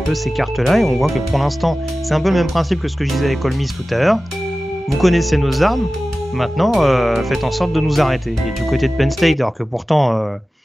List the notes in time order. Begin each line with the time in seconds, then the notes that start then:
0.05 A1 A4, kick, ride
0.48 A4
0.66 G4, hi-hat pedal, ride
1.08 G3 C#4 E4, ride
1.27 C#2, kick, ride
1.88 hi-hat pedal, ride
2.30 D3 F3 C4 E4
2.48 D2, kick, ride
3.09 D3 F3 C4 E4, hi-hat pedal, ride
3.51 snare, ride
3.69 F2, kick, ride
4.31 G4, hi-hat pedal, ride
4.72 F2
4.91 B1 F3 A3 D4 A4, kick, ride
5.33 kick
5.52 hi-hat pedal, ride
5.93 D#2 G#4, ride
6.13 E2, kick, ride
6.73 A#1 G4, hi-hat pedal, ride
7.15 G3 C4 E4, ride
7.30 G4
7.34 A1 A4, kick, ride
7.76 A4
7.95 F4, hi-hat pedal, ride
8.37 G3 C4 E4, kick, ride
8.56 C2, kick, ride
9.17 D2 G4, hi-hat pedal, ride